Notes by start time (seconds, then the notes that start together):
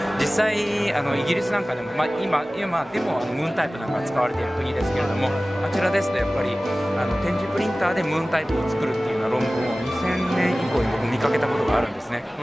Already playing: G2 B3 D4 E4 G4 B4
0.19 B3 D4 A4, cross-stick, closed hi-hat
0.66 A2 B4, closed hi-hat
1.11 B2 F#3 B3 D#4 A4
2.02 B3 D#4 A4
2.49 C#5
2.95 A2 C4 D4 F#4 C5, snare
3.19 D5, snare
3.41 E5
3.64 high tom
3.87 C4 D4 E4 A4 F#5, mid tom
4.11 G5
4.34 A5, floor tom
4.57 floor tom
4.80 G2 D3 G3 B3 D4 E4 G4 B4, kick, crash
5.26 ride
5.72 B3 E4 G4 D5, snare, ride
6.19 G2, kick, ride
6.64 G2 B3 E4 A4 D5, ride
7.11 kick, ride
7.57 B3 E4 G4 B4, snare, ride
8.03 G2, ride
8.49 A2 C3 E3 A3 B3 C4 A4, kick, ride
8.94 ride
9.18 A2
9.39 A3 C4 C5 C6, snare, ride
9.86 E2 D6, ride
10.30 A2 B3 C4 G4 C6, ride
10.77 kick, ride
11.22 B3 C4 A4, snare, ride
11.68 E2 B2 E3 G3 D4 E4 G4, kick, ride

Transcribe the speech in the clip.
実際あのイギリスなんかでも、まあ、今今でもあのムーンタイプなんかが使われている国ですけれどもあちらですとやっぱり あの展示プリンターでムーンタイプを作るっていうような論文を2000年以降に僕見かけたことがあるんですね。